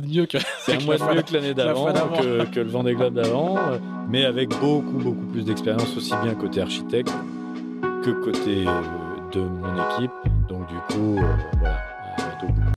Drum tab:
SD |--r---r-|--r---r-|--r---r-|--r-----|
BD |--------|--------|--------|--------|

SD |--r---r-|
BD |----o---|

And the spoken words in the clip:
de mieux que. C'est un Que mois de mieux que l'année d'avant, que, que le Vendée Globe d'avant, mais avec beaucoup, beaucoup plus d'expérience, aussi bien côté architecte que côté euh, de mon équipe. Donc, du coup, euh, voilà, un bateau beaucoup